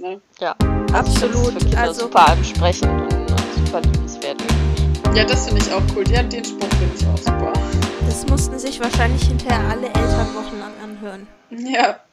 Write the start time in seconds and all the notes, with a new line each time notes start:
0.60 F1 G#3 C4 D#4 G4, kick, closed hi-hat
0.88 kick, closed hi-hat
1.06 G#1, closed hi-hat
1.16 snare, clap, closed hi-hat
1.34 F1
1.44 closed hi-hat
1.61 G#1, kick, closed hi-hat
1.72 kick, closed hi-hat
2.00 closed hi-hat
2.17 snare, closed hi-hat
2.27 C2, snare, clap, closed hi-hat
2.55 E2, closed hi-hat
2.72 closed hi-hat
2.82 D#2 A#3 D4 F4 G4, kick, closed hi-hat
3.11 kick, closed hi-hat
3.28 F2, closed hi-hat
3.38 snare, clap, closed hi-hat
3.56 D#2
3.66 closed hi-hat
3.84 D2, kick, closed hi-hat
3.94 kick, closed hi-hat
4.22 closed hi-hat
4.39 snare, closed hi-hat
4.49 D2, snare, clap, closed hi-hat
4.77 D2, closed hi-hat
4.95 closed hi-hat
5.04 F1 G#3 C4 D#4 G4, kick, closed hi-hat
5.33 kick, closed hi-hat
5.50 G#1, closed hi-hat
5.61 snare, clap, closed hi-hat
5.78 F1
5.88 closed hi-hat
6.06 G#1, kick, closed hi-hat
6.16 kick, closed hi-hat
6.44 closed hi-hat
6.61 snare, closed hi-hat
6.71 C2, snare, clap, closed hi-hat
6.99 E2, closed hi-hat
7.17 closed hi-hat
7.26 D#2 A#3 D4 F4 G4, kick, closed hi-hat
7.55 kick, closed hi-hat
7.73 F2, closed hi-hat
7.83 snare, clap, closed hi-hat
8.01 D#2
8.11 closed hi-hat
8.28 D2, kick, closed hi-hat
8.38 kick, closed hi-hat
8.66 closed hi-hat
8.84 snare, closed hi-hat
8.94 D2, snare, clap, closed hi-hat
9.22 D2, kick, closed hi-hat
9.39 closed hi-hat
9.50 F1 G#3 C4 D#4 G4, kick, snare
9.95 F1 G#3 C4 D#4 G4, kick, crash